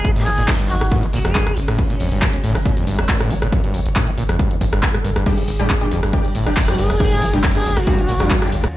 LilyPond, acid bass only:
\new Staff \with { instrumentName = "Acid bass" } { \clef bass \time 4/4 \key g \minor \tempo 4 = 138 g,,16 a,16 g16 bes,16 f,16 g,16 f,16 g,,16 a,16 g16 bes,16 f,16 g,16 f,16 g,,16 a,16 | g16 bes,16 f,16 g,16 f,16 g,,16 a,16 g16 bes,16 f,16 g,16 f,16 g,,16 a,16 g16 bes,16 | f,16 g,16 f,16 g,,16 a,16 g16 bes,16 f,16 g,16 f,16 g,16 g,16 g,16 g,16 g,16 g,16 | g,16 f,16 g,,16 a,16 g16 bes,16 f,16 g,16 f,16 g,,16 a,16 g16 bes,16 f,16 g,16 f,16 |
g,,16 a,16 g16 bes,16 f,16 g,16 f,16 g,,16 a,16 g16 bes,16 f,16 g,16 f,16 g,,16 a,16 | }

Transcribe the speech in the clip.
他好一点。